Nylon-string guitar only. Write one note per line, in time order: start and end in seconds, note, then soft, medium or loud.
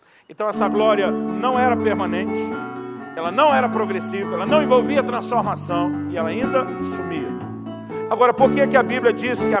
0.52 1.48 D3 medium
0.52 1.01 A3 soft
0.77 1.26 F#4 soft
1.02 1.51 A3 soft
1.28 1.49 F#3 soft
1.28 1.52 F#4 soft
1.52 2.47 G2 medium
1.52 2.01 A3 soft
1.79 2.26 A4 medium
2.03 2.51 A3 soft
2.26 2.47 G3 soft
2.26 2.48 A4 soft
2.51 2.99 B2 medium
2.51 3.46 C#4 medium
2.76 3.49 F#4 soft
2.99 3.24 C#3 soft
3.24 3.48 B2 medium
3.49 4.44 A2 medium
3.49 3.96 C#4 medium
3.73 4.22 F#4 medium
3.97 4.43 C#4 medium
4.22 4.46 E3 soft
4.22 4.44 A4 soft
4.46 4.91 D3 medium
4.46 4.93 F#3 medium
4.46 6.42 A3 medium
4.46 4.71 D4 medium
4.46 4.94 F#4 medium
4.72 5.42 D4 soft
4.94 5.39 F#3 medium
4.94 5.44 F#4 soft
5.43 5.88 G2 medium
5.69 6.40 D4 medium
5.93 6.16 G2 medium
6.16 6.42 A2 medium
6.41 6.86 B2 medium
6.41 7.37 F#3 medium
6.41 7.38 C#4 medium
6.41 6.66 F#4 medium
6.68 7.41 F#4 medium
6.91 7.15 C#3 medium
7.16 7.40 B2 medium
7.41 7.85 A2 medium
7.66 8.36 E4 medium
7.89 8.34 E3 medium
7.89 8.37 A4 medium
8.39 8.83 D3 medium
8.39 8.87 F#3 medium
8.39 9.37 A3 medium
8.39 8.64 D4 medium
8.39 8.88 F#4 medium
8.65 9.35 D4 soft
8.89 9.32 F#3 medium
8.89 9.37 F#4 medium
9.37 9.56 G2 medium
9.37 9.56 G3 medium
9.37 9.56 A3 medium
9.37 9.56 D4 medium
9.37 9.56 A4 medium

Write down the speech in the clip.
Então essa glória não era permanente, ela não era progressiva, ela não envolvia transformação e ela ainda sumia. Agora, por que, que a Bíblia diz que a